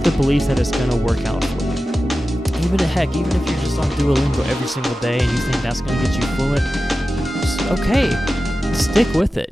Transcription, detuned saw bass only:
Already playing: F#1
0.40 F#1
0.91 E1
1.08 F#1
2.03 C2
2.11 D#2
2.20 A#1
2.28 A#1
2.45 C2
3.14 C2
3.65 A#1
3.82 C2
5.20 F1
5.88 F1
6.40 D#1
6.57 F1
7.51 F1
7.60 G#1
7.69 D#1
7.77 D#1
7.94 F1
8.63 F1
9.14 F#1

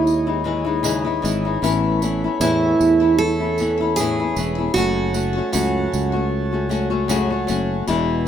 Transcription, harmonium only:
Already playing: C#5 D#5 G#5
1.62 A3 B5
4.75 F#4 A5
7.88 E4 B4 G#5

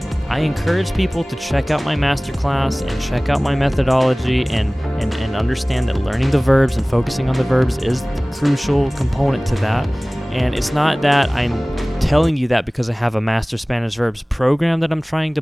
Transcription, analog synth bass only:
0.57 G2
5.02 D2
5.57 C2
6.13 D2
6.51 G1
6.68 C2
9.46 G2
10.57 G1

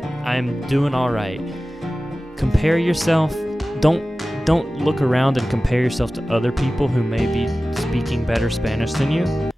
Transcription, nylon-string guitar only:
Already playing: A#4
2.71 A#4
3.31 G#4
3.60 G#4
4.18 G4
4.51 A#4
4.81 G4
5.11 F4
7.20 G4
7.78 A#4
8.38 C5
8.68 A#4
9.27 G4

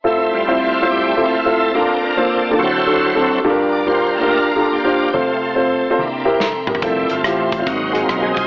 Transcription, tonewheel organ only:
0.07 A3 C4 E4
0.26 E4
0.34 G3 A3 C4 E4 F4
0.85 A4
0.90 G3 A3 C4 E4 G4
1.25 A3 C4 F4
1.60 A4
1.74 A#3 C4 D4 A#4
2.18 D4 A4
2.59 F#3 C4 E4 F#4 A4 C5
3.72 D5
3.88 F4 C5
4.16 A3 A#3 F4
4.29 D4 F4 A#4
4.71 A#3 D4 G4
5.14 A3 C4 F4
5.99 A#3 D4 E4
6.83 G3 A3 C4 E4
7.11 A3 C4 F4
7.65 F#3 A#3 C4 D#4 F#4
8.01 F4
8.23 G#4
8.34 F4 G#4 C5

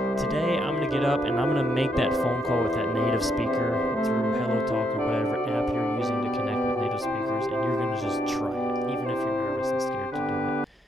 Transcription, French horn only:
Already playing: G3
0.26 A3
0.37 G3
0.65 E4
0.90 D4
1.30 F4
1.43 E4
1.81 D4
1.94 C4
2.44 E4
2.94 C4
3.19 D4
3.44 C4
3.94 A3
4.33 B3
4.45 A3
4.70 E4
4.95 D4
5.34 F#4
5.46 D4
5.98 B3
6.38 C4
6.50 B3
6.76 F#4
7.02 E4
7.40 G4
7.52 E4
8.02 D4
8.54 B3
8.94 D4
9.06 E4
9.47 D4
9.59 C4
10.13 B3

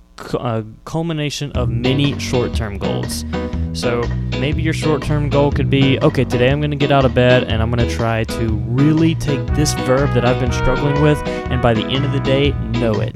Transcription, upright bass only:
1.55 B1
1.85 G#1
2.05 F#1
2.54 C#2
2.85 B1
3.04 D#2
3.53 E2
3.84 C#2
4.04 B1
4.52 B1
5.03 A#1
5.52 B1
5.82 G#1
6.01 F#1
6.51 D#2
7.01 D#2
7.50 E2
7.80 D#2
8.00 C#2
8.48 B1
8.98 A#1
9.48 B1
9.78 C#2
9.98 B1
10.28 A#1
10.47 B1
10.96 D#2
11.46 E2
11.76 C#2
11.95 B1
12.45 A#1
12.95 A#1

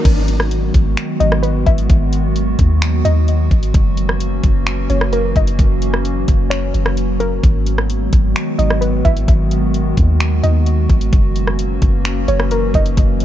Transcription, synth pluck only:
1.20 D#5
1.43 B4
1.67 E5
3.05 D#5
4.90 C#5
5.13 A#4
5.37 D#5
6.50 C#5
7.20 A#4
8.59 D#5
8.81 B4
9.05 E5
10.43 D#5
12.28 C#5
12.51 A#4
12.75 D#5

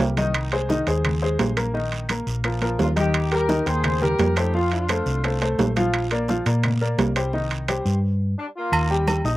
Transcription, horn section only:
2.80 D4 F4
2.98 D#4 G4
3.33 G4 A#4
3.67 G#4 C5
4.02 G4 A#4
4.37 D#4 G4
4.55 C4 F4
4.72 D4 F4
8.38 G3 D4
8.56 A#3 F4

